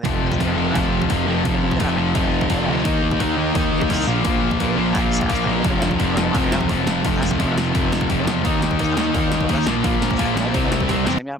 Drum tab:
HH |o---o---o---o---|o---o---o---o---|o---o---o---o---|o---o---o---o---|
SD |----------------|----------------|----------------|----------------|
BD |o--oo---o--oo---|o--oo---o--oo---|o--oo---o--oo---|o--oo---o--oo---|

HH |o---o---o---o---|o---o---o---o---|o---o---o---o---|o---o---o---o---|
SD |--o---o---o---o-|--o---o---o---o-|--o---o---o---o-|--o---o---o-o-o-|
BD |o--oo---o--oo---|o--oo---o--oo---|o--oo---o--oo---|o--oo---o--oo---|